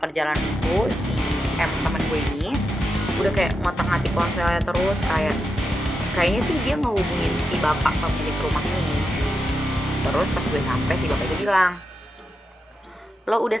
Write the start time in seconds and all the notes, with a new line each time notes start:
0.35 C1 C2 G2, kick, china
0.48 C1 C2 G2
0.62 F1 F2 C3, kick
0.76 C1 C2 G2, kick
0.89 C1 C2 G2, snare, china
1.02 C1 C2 G2
1.17 C1 C2 G2 C3, kick
1.31 kick
1.45 kick, china
1.58 C#1 C#2 G#2
1.71 C1 C2 G2
1.86 C1 C2 G2, kick
1.99 E1 E2 B2, snare, china
2.13 C1 C2 G2
2.27 kick
2.41 kick
2.54 C1 C2 G2, kick, china
2.68 C1 C2 G2
2.81 G#1 G#2 D#3 G#3, kick
2.95 kick
3.08 C1 C2 G2, snare, china
3.22 C1 C2 G2
3.37 C1 C2 G2, kick
3.51 kick
3.64 kick, china
3.78 C1 C2 G2
3.92 C1 C2 G2
4.06 C1 C2 G2, kick
4.19 C#1 C#2 G#2, snare, china
4.34 C1 C2 G2
4.47 kick
4.61 kick
4.75 C1 C2 G2, kick, crash, china
4.89 C1 C2 G2
5.03 F1 F2 C3, kick
5.17 C1 C2 G2, kick
5.30 C1 C2 G2, snare, china
5.44 C1 C2 G2
5.58 C1 C2 G2 C3, kick
5.72 kick
5.85 kick, china
5.99 C#1 C#2 G#2
6.13 C1 C2 G2
6.28 C1 C2 G2, kick
6.40 E1 E2 B2, snare, china
6.54 C1 C2 G2
6.69 kick
6.83 kick
6.97 E1 E2 B2, kick, china
7.10 C1 C2 G2 C3
7.25 kick
7.39 F1 F2 C3, kick
7.53 C#1 C#2 G#2 C#3, snare, china
7.81 C1 C2 G2, kick
7.95 G1 G2 D3 G3, kick
8.09 kick, china
8.51 C#1 C#2 G#2, kick
8.64 F1 F2 C3 F3, snare
8.79 high tom
8.92 G#1 G#2 D#3, mid tom
9.06 C1 C2 G2, floor tom
9.19 C1 C2 G2 C3, kick, crash
9.49 kick, crash
9.63 crash
9.77 kick, crash
9.91 crash
10.04 kick, crash
10.18 crash
10.32 kick, crash
10.46 snare
10.60 high tom
10.74 mid tom
10.88 mid tom
11.02 floor tom
11.09 C1 C2 G2, kick, snare, crash
11.14 C3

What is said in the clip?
perjalanan itu si M teman gue ini udah kayak ngotak-ngatik ponselnya terus kayak kayaknya sih dia ngehubungin si bapak pemilik rumah ini. Terus pas gue sampai si bapak itu bilang lo udah